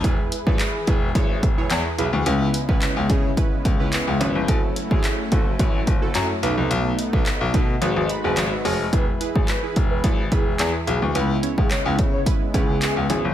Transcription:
<<
  \new Staff \with { instrumentName = "Analog synth lead" } { \time 4/4 \key e \major \tempo 4 = 108 r1 | r1 | r1 | r1 |
b'16 r8 gis'16 b'16 r8 b'16 r8 gis'8 gis'16 r16 gis'16 r16 | b'16 r8 gis'16 cis''16 r8 cis''16 r8 gis'8 gis'16 r16 gis'16 r16 | }
  \new Staff \with { instrumentName = "Synth keys" } { \time 4/4 \key e \major << { r1 | r1 | r1 | r2 r8 b''8 gis''16 e''16 dis''8 |
r1 | r1 | } \\ { <e' gis' b'>8 r16 <e' gis' b'>8 r16 <e' gis' b'>16 r16 <e' gis' cis''>8 r16 <e' gis' cis''>8 r16 <e' gis' b'>16 r16 | <cis' e' b'>8 r16 <cis' e' b'>8 r16 <cis' e' gis'>16 r16 <cis' e' b'>8 r16 <cis' e' b'>8 r16 <cis' e' b'>16 r16 | <e' fis' a'>8 r16 <e' fis' gis'>8 r16 <e' fis' a'>16 r16 <e' fis' b'>8 r16 <e' fis' a'>8 r16 <dis' a' b'>8~ | <dis' a' b'>8 r16 <dis' a' b'>8 r16 <dis' a' b'>16 r16 <fis' gis' b'>8 r16 <fis' gis' b'>8 r16 <fis' gis' cis''>16 r16 |
<e' gis' b'>16 r16 <e' gis' b'>8 r16 <e' gis' b'>8 r16 <e' gis' b'>16 r16 <e' gis' b'>8. r16 <e' gis' b'>16 r16 | <cis' e' b'>16 r16 <cis' e' cis''>8 r16 <cis' e' b'>8 r16 <cis' e' b'>16 r16 <cis' e' b'>8. r16 <cis' e' b'>16 r16 | } >> }
  \new Staff \with { instrumentName = "Analog synth pad" } { \time 4/4 \key e \major <e e' gis' b'>1 | <cis gis b>1 | <fis a cis'>2.~ <fis a cis'>8 <a b dis'>8~ | <a b dis'>2 <gis fis' b'>2 |
<e e' gis' b'>1 | <cis gis b>1 | }
  \new Staff \with { instrumentName = "Grand piano" } { \clef bass \time 4/4 \key e \major e,,16 r8 gis,,16 r8 e,,8 gis,,8 r8 e,16 r16 b,,16 d,16 | cis,8 r16 cis,16 r16 cis,16 cis8 r8 cis,8 r16 cis,16 gis,,16 g,,16 | fis,,16 r8 a,,16 r8 fis,,8 a,,8 fis,,8 fis,16 r16 b,,16 bis,,16 | b,,8 r16 b,,16 r16 b,,16 r8 gis,,16 gis,,16 r16 fis,,16 gis,,16 r16 eis,,8 |
e,,16 r8 gis,,16 r8 e,,8 gis,,8 r8 e,16 r16 b,,16 d,16 | cis,8 r16 cis,16 r16 cis,16 cis8 r8 cis,8 r16 cis,16 gis,,16 g,,16 | }
  \new DrumStaff \with { instrumentName = "Drums" } \drummode { \time 4/4 <hh bd>8 hh16 bd16 <hc hh>8 <hh bd>8 <hh bd>8 <hh bd>8 <hc hh>8 hh8 | hh8 hh16 bd16 <hc hh>8 <hh bd>8 <hh bd>8 <hh bd>8 <hc hh>8 hh8 | <hh bd>8 hh16 bd16 <hc hh>8 <hh bd>8 <hh bd>8 <hh bd>8 <hc hh>8 hh8 | hh8 hh16 bd16 <hc hh>8 <hh bd>8 hh8 hh8 <hc hh>8 hho8 |
<hh bd>8 hh16 bd16 <hc hh>8 <hh bd>8 <hh bd>8 <hh bd>8 <hc hh>8 hh8 | hh8 hh16 bd16 <hc hh>8 <hh bd>8 <hh bd>8 <hh bd>8 <hc hh>8 hh8 | }
>>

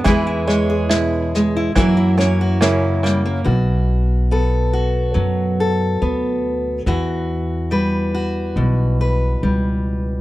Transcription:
<<
  \new Staff \with { instrumentName = "Steel-string acoustic guitar" } { \time 4/4 \key fis \minor \tempo 4 = 70 << { <gis e' gis' b'>16 e'16 cis''16 gis'4 e'16 <ais e' fis' ais'>16 e'16 cis''16 fis'4~ fis'16 | \key b \minor fis'4 a'8 fis'4 a'4. | fis'4 b'8 fis'4 b'4. | } \\ { e8 gis8 b,8 gis8 fis8 ais8 cis8 g16 ais16 | b,4 b4 fis4 b4 | e4 g4 b,4 g4 | } >> }
  \new Staff \with { instrumentName = "Five-string banjo" } { \time 4/4 \key fis \minor <e e'>8 gis8 e'4 e8 cis'8 <ais cis' e'>8 ais8 | \key b \minor r1 | r1 | }
  \new Staff \with { instrumentName = "Upright bass" } { \clef bass \time 4/4 \key fis \minor e,2 fis,2 | \key b \minor b,,2 fis,4 d,4 | e,2 b,,4 cis,4 | }
  \new DrumStaff \with { instrumentName = "Drums" } \drummode { \time 4/4 <bd sn>8 sn8 sn8 sn8 <bd sn>8 sn8 sn8 sn8 | r4 r4 r4 r4 | r4 r4 r4 r4 | }
>>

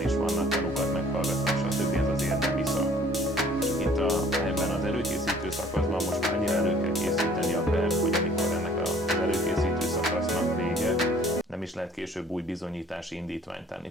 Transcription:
<<
  \new Staff \with { instrumentName = "Soft synth lead" } { \time 4/4 \key cis \minor \tempo 4 = 126 gis'2 r2 | r4 dis''8 cis''4. r8 b'8 | gis'2 r2 | r4 dis''8 cis''4. r8 b'8 |
gis'2 r2 | r4 dis''8 cis''8 b'4. gis'8 | }
  \new Staff \with { instrumentName = "Ambient pad" } { \time 4/4 \key cis \minor << { <cis' gis'>1~ | <cis' gis'>1~ | <cis' gis'>1 | b'1~ |
b'1 | cis''1 | } \\ { <cis dis''>1~ | <cis dis''>1~ | <cis dis''>1 | <e fis'>1~ |
<e fis'>1~ | <e fis'>1 | } >> }
  \new Staff \with { instrumentName = "Analog polysynth" } { \time 4/4 \key cis \minor <cis gis dis' e' cis''>4. <cis gis dis' e' cis''>4. <cis gis dis' e' cis''>4 | <cis gis dis' e' cis''>4. <cis gis dis' e' cis''>4. <cis gis dis' e' cis''>4 | <cis gis dis' e' cis''>4. <cis gis dis' e' cis''>4. r4 | <gis e' fis' b'>4. <gis e' fis' b'>4. <gis e' fis' b'>4 |
<gis e' fis' b'>4. <gis e' fis' b'>4. <gis e' fis' b'>4 | <gis e' fis' b'>4. <gis e' fis' b'>4. <gis e' fis' b'>4 | }
  \new Staff \with { instrumentName = "Synth arpeggio sound" } { \time 4/4 \key cis \minor fis'16 cis'16 gis'16 cis'16 gis'16 cis'16 cis'16 r2 r16 | cis''16 cis'16 cis'16 e''16 cis'16 cis'16 e''16 cis'16 r16 cis'16 cis'16 cis''16 cis'16 cis'16 cis''16 cis'16 | b'16 cis'16 cis''16 cis'16 b'16 cis'16 cis'16 r2 r16 | b'16 e'16 e'16 dis''16 e'16 e'16 dis''16 e'16 r16 e'16 e'16 b'16 e'16 e'16 b'16 e'16 |
a'16 e'16 b'16 e'16 b'16 e'16 e'16 r2 r16 | fis'16 b16 b16 gis'16 b16 b16 a'16 b16 r16 b16 b16 fis'16 b16 b16 fis'16 b16 | }
  \new Staff \with { instrumentName = "Analog synth bass" } { \clef bass \time 4/4 \key cis \minor cis,1 | cis,1 | cis,1 | e,1 |
e,1 | e,1 | }
  \new DrumStaff \with { instrumentName = "Drums" } \drummode { \time 4/4 r8 hho8 hc8 hho8 r8 hho8 hc8 hho8 | r8 hho8 hc8 hho8 r8 hho8 hc8 hho8 | r8 hho8 hc8 hho8 r8 hho8 hc8 hho8 | r8 hho8 hc8 hho8 r8 hho8 hc8 hho8 |
r8 hho8 hc8 hho8 r8 hho8 hc8 hho8 | r8 hho8 hc8 hho8 r8 hho8 hc8 hho8 | }
>>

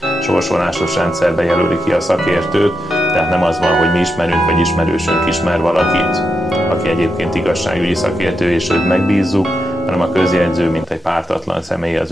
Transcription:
\new Staff \with { instrumentName = "Church bells" } { \time 3/4 \key cis \minor \tempo 4 = 83 << { <e'' e'''>4 <cis'' cis'''>4 <cis'' cis'''>4 | <b' b''>4 <dis'' dis'''>4 <fis'' fis'''>4 | gis''4 <e'' e'''>4 <dis'' dis'''>4 | <cis'' cis'''>2 r4 |
<e'' e'''>4 <cis'' cis'''>4 <cis'' cis'''>4 | } \\ { cis'4 e'4 <e' gis'>4 | dis4 fis'4 <fis' b'>4 | e4 <e' b'>4 <fis cis' a'>4 | gis4 <e' gis'>4 <gis dis' bis'>4 |
a4 cis'4 <cis' a'>4 | } >> }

